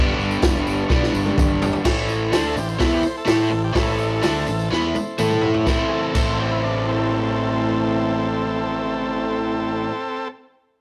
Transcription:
0.00 0.12 G1 loud
0.00 0.88 G2 loud
0.00 0.88 D3 medium
0.00 0.89 G3 loud
0.00 0.90 B3 loud
0.00 0.90 D4 loud
0.00 1.80 D4 medium
0.00 1.80 G4 medium
0.00 1.81 B4 medium
0.19 0.36 G1 medium
0.19 tambourine soft
0.31 tambourine medium
0.42 0.60 F1 medium
0.42 kick loud
0.42 snare loud
0.42 tambourine loud
0.42 crash medium
0.67 0.83 G1 medium
0.67 tambourine medium
0.90 1.07 B1 loud
0.90 1.83 G2 medium
0.90 1.83 D3 medium
0.90 1.84 G3 medium
0.90 1.85 B3 medium
0.90 kick loud
0.90 snare medium
0.95 1.86 D4 loud
1.03 snare medium
1.14 1.31 G1 loud
1.14 tambourine medium
1.26 high tom medium
1.26 tambourine soft
1.38 1.71 G1 loud
1.38 kick loud
1.38 mid tom loud
1.38 tambourine loud
1.62 floor tom loud
1.62 tambourine medium
1.73 floor tom loud
1.73 tambourine soft
1.84 2.29 A1 medium
1.84 2.31 A2 medium
1.84 2.32 E3 loud
1.84 2.31 A3 medium
1.84 5.62 E4 medium
1.84 5.62 A4 medium
1.84 5.63 C5 medium
1.84 kick loud
1.84 snare loud
1.84 crash loud
2.09 tambourine medium
2.31 2.54 D2 medium
2.31 2.55 D3 loud
2.31 2.55 A3 loud
2.31 2.56 D4 loud
2.31 2.44 C5 loud
2.31 snare loud
2.31 open hi-hat medium
2.31 tambourine loud
2.47 2.56 A4 medium
2.55 2.78 A1 medium
2.55 2.75 A2 medium
2.55 2.75 E3 medium
2.55 2.68 G4 medium
2.55 tambourine medium
2.68 2.80 C5 medium
2.68 tambourine medium
2.79 3.02 E2 medium
2.79 3.02 E3 medium
2.79 3.03 B3 medium
2.79 3.03 E4 loud
2.79 2.92 A4 medium
2.79 kick loud
2.79 snare loud
2.79 open hi-hat medium
2.94 3.04 G4 medium
3.03 3.16 C5 medium
3.03 muted overdriven electric guitar stroke medium
3.03 muted fingered electric bass stroke soft
3.03 tambourine medium
3.16 3.27 A4 medium
3.16 tambourine soft
3.25 3.49 A2 medium
3.25 3.49 A3 medium
3.25 3.50 E4 medium
3.25 3.50 A4 loud
3.25 snare loud
3.25 open hi-hat medium
3.25 tambourine loud
3.29 3.39 G4 medium
3.41 3.51 C5 medium
3.49 3.74 A1 medium
3.49 3.69 A2 medium
3.49 3.70 E3 medium
3.49 3.62 A4 medium
3.64 3.75 G4 medium
3.73 4.19 A1 loud
3.73 4.21 A2 medium
3.73 4.22 E3 loud
3.73 4.21 A3 loud
3.73 kick loud
3.73 snare loud
3.73 open hi-hat medium
3.77 4.69 A4 medium
3.99 tambourine medium
4.21 4.45 D2 medium
4.21 4.45 D3 medium
4.21 4.46 A3 medium
4.21 4.46 D4 loud
4.21 snare loud
4.21 open hi-hat medium
4.21 tambourine loud
4.47 4.69 A1 medium
4.47 4.66 A2 medium
4.47 4.66 E3 medium
4.47 tambourine medium
4.59 tambourine medium
4.70 4.93 E2 medium
4.70 4.94 E3 medium
4.70 4.94 B3 medium
4.70 4.95 E4 loud
4.70 snare medium
4.70 tambourine soft
4.94 muted fingered electric bass stroke soft
4.94 muted overdriven electric guitar stroke medium
4.94 high tom medium
4.94 tambourine medium
5.07 tambourine soft
5.18 5.63 A2 medium
5.18 5.66 A3 medium
5.18 5.66 E4 medium
5.18 5.66 A4 medium
5.18 mid tom medium
5.18 tambourine loud
5.30 mid tom medium
5.41 floor tom medium
5.54 floor tom medium
5.66 5.80 A1 medium
5.66 6.14 A2 medium
5.66 6.14 E3 medium
5.66 6.15 A3 loud
5.66 6.16 C4 loud
5.66 9.39 E4 medium
5.66 6.16 E4 loud
5.66 9.39 A4 medium
5.66 9.39 C5 medium
5.66 6.18 C5 medium
5.66 kick loud
5.66 snare medium
5.66 tambourine medium
5.89 5.91 G#4 medium
5.93 6.39 A4 loud
6.14 9.87 A1 medium
6.14 9.90 A2 medium
6.14 9.90 E3 medium
6.14 9.91 A3 medium
6.14 9.92 C4 medium
6.14 9.92 E4 medium
6.14 kick loud
6.14 crash medium
6.14 tambourine medium
6.18 9.94 C5 medium
6.41 6.51 G4 medium
6.51 6.62 E4 medium
6.63 6.86 D4 medium
6.88 10.28 C4 medium
6.88 10.28 A4 medium

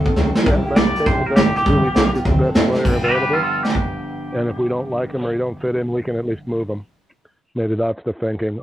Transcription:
0.04 0.16 C4 medium
0.04 0.16 D4 medium
0.04 0.16 A4 medium
0.04 kick loud
0.16 0.35 C#2 medium
0.16 0.35 F#3 medium
0.16 0.36 C4 medium
0.16 0.35 D4 medium
0.16 0.34 A4 medium
0.16 snare medium
0.35 0.47 C4 medium
0.35 0.47 D4 medium
0.35 0.46 A4 medium
0.35 snare medium
0.46 0.65 C2 medium
0.46 0.65 C3 medium
0.46 0.66 G3 medium
0.46 0.66 A#3 medium
0.46 0.65 E4 medium
0.46 0.64 G4 loud
0.46 kick loud
0.46 closed hi-hat medium
0.65 0.77 A#3 soft
0.65 0.77 E4 medium
0.65 0.76 G4 medium
0.65 muted upright bass stroke medium
0.76 0.95 A#1 loud
0.76 0.96 G3 medium
0.76 0.96 A#3 medium
0.76 0.96 E4 medium
0.76 0.94 G4 medium
0.76 1.05 D5 loud
0.76 snare loud
0.76 closed hi-hat medium
0.95 1.06 A#3 soft
0.95 1.06 E4 medium
0.95 1.06 G4 medium
0.95 muted upright bass stroke medium
0.95 closed hi-hat medium
1.06 1.25 A1 medium
1.06 1.25 C3 medium
1.06 1.25 G3 medium
1.06 1.26 A#3 medium
1.06 1.25 E4 medium
1.06 1.23 G4 medium
1.06 1.26 C5 medium
1.06 kick loud
1.06 closed hi-hat medium
1.25 1.36 A#3 soft
1.25 1.36 E4 soft
1.25 1.36 G4 medium
1.25 1.36 A#4 medium
1.25 muted upright bass stroke medium
1.36 1.54 G#1 medium
1.36 1.55 G3 medium
1.36 1.56 A#3 medium
1.36 1.55 E4 medium
1.36 1.55 G4 medium
1.36 1.54 G4 medium
1.36 snare loud
1.36 closed hi-hat medium
1.55 1.66 A#3 soft
1.55 1.67 E4 medium
1.55 1.66 G4 medium
1.55 2.14 G4 loud
1.55 muted upright bass stroke medium
1.55 closed hi-hat medium
1.66 1.84 G1 medium
1.66 1.85 G2 medium
1.66 1.85 D3 medium
1.66 1.86 F3 medium
1.66 1.86 B3 medium
1.66 1.85 F4 medium
1.66 1.83 G4 medium
1.66 kick loud
1.66 closed hi-hat medium
1.84 1.94 F3 soft
1.84 1.95 B3 soft
1.84 1.95 F4 medium
1.84 1.96 G4 medium
1.84 muted upright bass stroke medium
1.95 2.14 B1 loud
1.95 2.15 F3 medium
1.95 2.14 B3 medium
1.95 2.13 F4 medium
1.95 2.12 G4 medium
1.95 snare loud
1.95 closed hi-hat medium
2.14 2.25 F3 medium
2.14 2.25 B3 medium
2.14 2.25 F4 medium
2.14 2.25 G4 medium
2.14 closed hi-hat medium
2.25 2.44 D2 medium
2.25 2.45 D3 medium
2.25 2.45 F#3 medium
2.25 2.45 C4 loud
2.25 2.44 D4 medium
2.25 2.42 A4 medium
2.25 kick loud
2.25 closed hi-hat medium
2.43 2.54 C4 soft
2.43 2.55 D4 medium
2.43 2.55 A4 medium
2.43 muted upright bass stroke medium
2.54 2.74 A2 medium
2.54 2.74 F#3 medium
2.54 2.75 C4 medium
2.54 2.74 D4 medium
2.54 2.72 A4 medium
2.54 snare loud
2.54 closed hi-hat medium
2.73 2.86 C4 soft
2.73 2.86 D4 medium
2.73 2.85 A4 medium
2.73 muted upright bass stroke medium
2.73 snare medium
2.82 6.71 G1 medium
2.82 6.73 G2 medium
2.82 6.74 D3 medium
2.82 kick loud
2.82 crash medium
2.86 6.75 F3 medium
2.86 6.76 B3 medium
2.86 6.77 D4 medium
2.91 6.78 G4 medium
3.04 3.13 G4 medium
3.04 3.14 B4 medium
3.14 3.33 G4 medium
3.14 3.34 B4 medium
3.33 3.42 F4 medium
3.33 3.43 A4 medium
3.43 3.62 F4 medium
3.43 3.63 A4 medium
3.63 6.70 G4 medium
3.63 snare medium
3.70 snare medium
3.75 kick medium

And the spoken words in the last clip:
Yeah, let's take the best who we think is the best player available, and if we don't like him or he don't fit in, we can at least move him. Maybe that's the thinking.